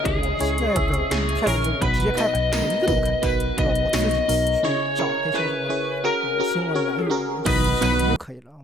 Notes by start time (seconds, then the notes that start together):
Already playing: C#3 C#4 E4 G#4 C#5 D#5
0.04 C#2 C#4 E4 G#4 D#5, kick, closed hi-hat
0.23 closed hi-hat
0.39 C#2 C#4 E4 G#4 C#5, closed hi-hat
0.58 closed hi-hat
0.75 C#2 C#4 E4 G#4 E5, kick, closed hi-hat
0.94 closed hi-hat
1.10 C#2 C#4 E4 G#4 C#5, snare, closed hi-hat
1.29 closed hi-hat
1.46 A#1 C#4 E4 G#4 A#4 C#5, open hi-hat
1.64 closed hi-hat
1.81 B1 B2 B3 D#4 F#4 B4, kick, closed hi-hat
2.00 closed hi-hat
2.16 B3 D#4 F#4 B4 D#5, closed hi-hat, tambourine
2.34 B1, closed hi-hat
2.51 B3 D#4 F#4 A#4 D#5, snare, closed hi-hat, tambourine
2.70 closed hi-hat
2.86 B1 B3 D#4 F#4 B4, kick, closed hi-hat, tambourine
3.06 closed hi-hat
3.22 B1 B3 D#4 F#4 B4, kick, closed hi-hat, tambourine
3.40 closed hi-hat
3.57 B1 B3 D#4 F#4 B4 D#5, kick, closed hi-hat
3.75 closed hi-hat
3.93 B1 B3 D#4 F#4 C#5 D#5, snare, closed hi-hat, tambourine
4.11 closed hi-hat
4.28 B1 B3 D#4 F#4 A#4, open hi-hat, tambourine
4.47 closed hi-hat
4.63 C#3 C#4 E4 G#4 C#5
4.98 C#4 E4 G#4 A#4 C#5
5.34 C#4 E4 G#4 B4 C#5
5.69 C#4 E4 G#4 C#5
6.04 C#4 F#4 G#4 A#4
6.39 C#4 F#4 G#4 A#4
6.74 C#4 F#4 G#4 C#5
7.10 C#4 F#4 G#4 A#4
7.45 B1 B2 D#3 F#3 B3 D#4 F#4 B4 D#5 B5, kick, closed hi-hat, crash, tambourine
7.64 closed hi-hat
7.81 B1 B3 D#4 F#4 B4 F#5 B5, closed hi-hat, tambourine
7.99 closed hi-hat